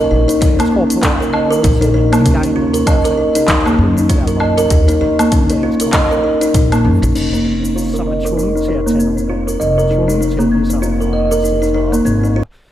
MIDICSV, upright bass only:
0, 0, Header, 1, 2, 480
1, 0, Start_track
1, 0, Tempo, 612245
1, 1770, Time_signature, 4, 2, 24, 8
1, 9748, End_track
2, 0, Start_track
2, 0, Title_t, "Upright bass"
2, 0, Program_c, 0, 32
2, 86, Note_on_c, 0, 34, 68
2, 194, Note_off_c, 0, 34, 0
2, 1286, Note_on_c, 0, 34, 92
2, 1768, Note_off_c, 0, 34, 0
2, 1768, Note_on_c, 0, 39, 88
2, 2210, Note_off_c, 0, 39, 0
2, 2728, Note_on_c, 0, 39, 95
2, 2920, Note_off_c, 0, 39, 0
2, 2967, Note_on_c, 0, 42, 83
2, 3649, Note_off_c, 0, 42, 0
2, 3692, Note_on_c, 0, 39, 87
2, 3797, Note_off_c, 0, 39, 0
2, 3928, Note_on_c, 0, 39, 72
2, 4035, Note_off_c, 0, 39, 0
2, 5129, Note_on_c, 0, 34, 86
2, 5367, Note_on_c, 0, 42, 77
2, 5379, Note_off_c, 0, 34, 0
2, 5475, Note_off_c, 0, 42, 0
2, 5506, Note_on_c, 0, 34, 94
2, 5584, Note_off_c, 0, 34, 0
2, 5608, Note_on_c, 0, 29, 73
2, 7509, Note_off_c, 0, 29, 0
2, 7533, Note_on_c, 0, 29, 74
2, 9432, Note_off_c, 0, 29, 0
2, 9449, Note_on_c, 0, 32, 77
2, 9748, Note_off_c, 0, 32, 0
2, 9748, End_track
0, 0, End_of_file